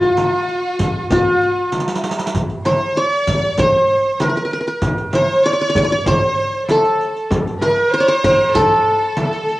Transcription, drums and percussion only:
0.02 riq, darbuka ka
0.17 riq, darbuka tek, frame drum
0.49 riq, darbuka ka
0.79 riq, frame drum, darbuka dum
1.10 riq, frame drum, darbuka dum
1.42 riq, darbuka ka
1.72 riq, darbuka tek, frame drum
1.80 riq, darbuka ka
1.88 riq, darbuka tek
1.96 riq, darbuka ka
2.04 riq, darbuka tek
2.11 riq, darbuka ka
2.19 riq, darbuka tek
2.26 riq, darbuka ka
2.34 riq, darbuka dum, frame drum
2.50 riq
2.65 riq, darbuka tek, frame drum
2.96 riq
3.27 riq, frame drum, darbuka dum
3.58 riq, frame drum, darbuka dum
3.90 darbuka ka
4.20 riq, darbuka tek, frame drum
4.36 riq, darbuka ka
4.51 riq, darbuka ka
4.67 riq
4.82 riq, frame drum, darbuka dum
4.98 riq
5.13 riq, darbuka tek, frame drum
5.45 riq
5.75 riq, frame drum, darbuka dum
6.06 riq, frame drum, darbuka dum
6.39 darbuka ka
6.69 riq, darbuka tek, frame drum
6.85 riq, darbuka ka
7.01 riq, darbuka ka
7.17 riq
7.31 riq, frame drum, darbuka dum
7.47 riq
7.62 riq, darbuka tek, frame drum
7.93 riq
8.24 riq, frame drum, darbuka dum
8.55 riq, frame drum, darbuka dum
8.87 darbuka ka
9.17 riq, darbuka tek, frame drum
9.33 riq, darbuka ka
9.48 riq, darbuka ka

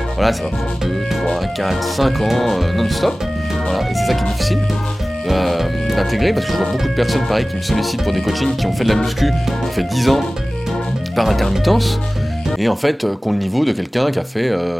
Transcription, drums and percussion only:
0.07 short guiro
0.22 long guiro
0.52 high conga, short guiro
0.67 short guiro
0.81 cowbell, high conga, long guiro
1.11 cowbell, high conga, short guiro
1.27 short guiro
1.41 cowbell, high conga, long guiro
1.70 cowbell, high conga, short guiro
1.86 short guiro
2.01 cowbell, high conga, long guiro
2.15 low conga
2.30 cowbell, high conga, short guiro
2.47 short guiro
2.61 cowbell, high conga, long guiro
2.91 cowbell, high conga, low conga, short guiro
3.05 short guiro
3.20 cowbell, high conga, long guiro
3.36 high conga
3.50 cowbell, high conga, short guiro
3.65 short guiro
3.80 cowbell, high conga, long guiro
3.95 high conga
4.09 cowbell, high conga, short guiro
4.26 short guiro
4.40 cowbell, high conga, long guiro
4.70 cowbell, high conga, short guiro
4.85 short guiro
5.00 cowbell, high conga, long guiro
5.29 cowbell, high conga, low conga, low timbale, short guiro
5.45 short guiro
5.59 cowbell, high conga, long guiro
5.75 high conga
5.89 cowbell, high conga, short guiro
6.05 short guiro
6.19 cowbell, high conga, long guiro
6.49 cowbell, high conga, low timbale, short guiro
6.64 short guiro
6.78 cowbell, high conga, long guiro
7.09 cowbell, high conga, short guiro
7.24 short guiro
7.39 cowbell, high conga, long guiro
7.69 cowbell, high conga, low conga, short guiro
7.84 short guiro
7.99 cowbell, high conga, long guiro
8.14 high conga
8.28 cowbell, high conga, short guiro
8.44 short guiro
8.58 cowbell, high conga, long guiro
8.73 high conga
8.88 cowbell, high conga, short guiro
9.03 short guiro
9.18 cowbell, high conga, long guiro
9.33 low conga
9.47 cowbell, high conga, high timbale, short guiro
9.63 high timbale, short guiro
9.77 cowbell, high conga, long guiro
9.92 low timbale
10.07 cowbell, high conga, low conga, low timbale, short guiro
10.22 low timbale, short guiro
10.36 cowbell, high conga, long guiro
10.66 cowbell, high conga, short guiro
10.82 short guiro
10.96 cowbell, high conga, long guiro
11.26 cowbell, high conga, short guiro
11.42 short guiro
11.56 cowbell, high conga
11.71 high conga
11.85 cowbell, high conga, short guiro
12.01 short guiro
12.16 cowbell, high conga, long guiro
12.45 cowbell, high conga, low conga, low timbale, short guiro

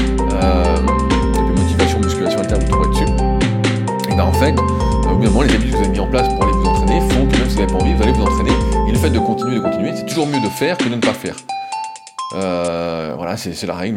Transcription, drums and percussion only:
0.07 closed hi-hat
0.18 closed hi-hat
0.30 closed hi-hat
0.42 closed hi-hat
0.64 closed hi-hat
0.76 closed hi-hat
0.88 closed hi-hat
0.99 closed hi-hat
1.11 snare, clap, closed hi-hat
1.22 closed hi-hat
1.34 closed hi-hat
1.57 open hi-hat
1.80 snare, clap, closed hi-hat
1.91 closed hi-hat
2.03 closed hi-hat
2.15 closed hi-hat
2.26 closed hi-hat
2.32 closed hi-hat
2.38 closed hi-hat
2.44 closed hi-hat
2.49 closed hi-hat
2.55 closed hi-hat
2.61 closed hi-hat
2.67 closed hi-hat
2.72 closed hi-hat
2.84 closed hi-hat
2.96 closed hi-hat
3.07 closed hi-hat
3.18 closed hi-hat
3.41 snare, clap, closed hi-hat
3.65 snare, clap, closed hi-hat
3.76 closed hi-hat
3.88 closed hi-hat
4.00 closed hi-hat
4.11 closed hi-hat
4.34 closed hi-hat
4.46 closed hi-hat
4.57 closed hi-hat
4.68 closed hi-hat
4.80 closed hi-hat
4.92 closed hi-hat
5.03 closed hi-hat
5.26 open hi-hat
5.49 snare, clap, closed hi-hat
5.61 closed hi-hat
5.72 closed hi-hat
5.84 closed hi-hat
5.95 closed hi-hat
6.18 closed hi-hat
6.30 closed hi-hat
6.42 closed hi-hat
6.53 closed hi-hat
6.65 closed hi-hat
6.76 closed hi-hat
6.88 closed hi-hat
7.10 snare, clap, closed hi-hat
7.34 snare, clap, closed hi-hat
7.45 closed hi-hat
7.57 closed hi-hat
7.69 closed hi-hat
7.80 closed hi-hat
8.03 closed hi-hat
8.15 closed hi-hat
8.26 closed hi-hat
8.38 closed hi-hat
8.49 snare, clap, closed hi-hat
8.61 closed hi-hat
8.72 closed hi-hat
8.95 open hi-hat
10.11 closed hi-hat, crash
10.22 closed hi-hat
10.34 closed hi-hat
10.46 closed hi-hat
10.57 closed hi-hat
10.80 snare, clap, closed hi-hat
11.03 snare, clap, closed hi-hat
11.14 closed hi-hat
11.26 closed hi-hat
11.38 closed hi-hat
11.49 closed hi-hat
11.72 closed hi-hat
11.84 closed hi-hat
11.96 closed hi-hat
12.07 closed hi-hat
12.19 closed hi-hat
12.30 closed hi-hat
12.41 closed hi-hat
12.64 open hi-hat

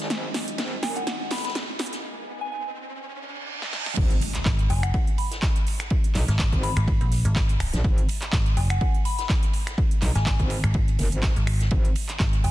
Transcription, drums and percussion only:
0.10 snare, closed hi-hat, ride
0.34 snare, open hi-hat, ride
0.48 closed hi-hat
0.58 snare, closed hi-hat, ride
0.83 snare, open hi-hat, ride
0.96 closed hi-hat
1.07 snare, closed hi-hat, ride
1.30 snare, open hi-hat, ride
1.37 snare, ride
1.45 snare, closed hi-hat, ride
1.49 snare, ride
1.55 snare, closed hi-hat, ride
1.79 snare, open hi-hat, ride
1.86 closed hi-hat
1.92 snare, closed hi-hat
3.62 snare
3.73 snare
3.86 snare
3.97 kick, ride, crash
4.11 closed hi-hat
4.21 open hi-hat, ride
4.34 clap, closed hi-hat
4.45 kick, snare, clap, ride
4.59 closed hi-hat
4.70 open hi-hat, ride
4.83 finger snap, closed hi-hat
4.94 kick, ride
5.07 closed hi-hat
5.18 open hi-hat, ride
5.31 snare, closed hi-hat
5.42 kick, snare, clap, ride
5.56 closed hi-hat
5.67 open hi-hat, ride
5.79 finger snap, snare, closed hi-hat
5.90 kick, ride
6.04 closed hi-hat
6.15 clap, open hi-hat, ride
6.28 snare, closed hi-hat
6.39 kick, snare, clap, ride
6.53 kick, closed hi-hat
6.63 open hi-hat, ride
6.77 finger snap, closed hi-hat
6.88 kick, ride
7.01 closed hi-hat, ride
7.11 snare, open hi-hat, ride
7.25 closed hi-hat
7.36 kick, snare, clap, ride
7.49 closed hi-hat, ride
7.60 finger snap, open hi-hat, ride
7.74 snare, closed hi-hat
7.84 kick, ride
7.98 closed hi-hat
8.09 open hi-hat, ride
8.22 clap, closed hi-hat
8.32 kick, snare, clap, ride
8.46 closed hi-hat
8.57 open hi-hat, ride
8.70 finger snap, closed hi-hat
8.81 kick, ride
8.94 closed hi-hat
9.05 open hi-hat, ride
9.19 snare, closed hi-hat
9.29 kick, snare, clap, ride
9.43 closed hi-hat
9.53 open hi-hat, ride
9.67 finger snap, snare, closed hi-hat
9.78 kick, ride
9.91 closed hi-hat
10.01 clap, open hi-hat, ride
10.15 snare, closed hi-hat
10.26 kick, snare, clap, ride
10.40 kick, closed hi-hat
10.50 open hi-hat, ride
10.64 finger snap, closed hi-hat
10.74 kick, ride
10.88 closed hi-hat, ride
10.99 snare, open hi-hat, ride
11.12 closed hi-hat
11.23 kick, snare, clap, ride
11.36 closed hi-hat, ride
11.47 finger snap, open hi-hat, ride
11.60 snare, closed hi-hat
11.71 kick, ride
11.85 closed hi-hat
11.96 open hi-hat, ride
12.09 clap, closed hi-hat
12.19 kick, snare, clap, ride
12.33 closed hi-hat
12.44 open hi-hat, ride

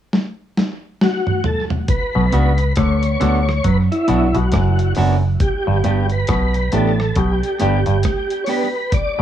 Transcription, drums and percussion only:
0.13 snare
0.57 snare
1.01 snare
1.27 mid tom
1.44 floor tom
1.70 floor tom
1.88 kick, closed hi-hat
2.32 closed hi-hat
2.58 closed hi-hat
2.76 kick, cross-stick, closed hi-hat
3.03 closed hi-hat
3.21 cross-stick, closed hi-hat
3.49 cross-stick
3.64 kick, closed hi-hat
3.92 closed hi-hat
4.08 closed hi-hat
4.35 closed hi-hat
4.52 kick, cross-stick, closed hi-hat
4.79 closed hi-hat
4.95 open hi-hat
5.40 kick, closed hi-hat
5.84 closed hi-hat
6.10 closed hi-hat
6.27 kick, cross-stick, closed hi-hat
6.54 closed hi-hat
6.72 closed hi-hat
7.00 cross-stick
7.16 kick, closed hi-hat
7.43 closed hi-hat
7.60 closed hi-hat
7.86 closed hi-hat
8.03 kick, cross-stick, closed hi-hat
8.30 closed hi-hat
8.46 open hi-hat
8.92 kick, closed hi-hat

